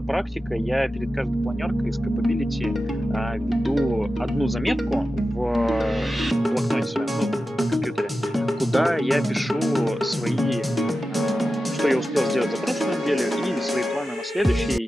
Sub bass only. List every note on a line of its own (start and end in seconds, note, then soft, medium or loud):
0.00 6.29 A#1 medium
6.57 7.13 A#1 medium
7.21 7.29 A#2 medium
7.59 8.02 A#1 medium
8.09 8.53 A#1 medium
8.60 9.16 A#1 loud
9.25 9.32 A#2 loud
10.64 11.20 A#1 loud
11.28 11.35 A#2 loud
14.70 14.78 A#1 loud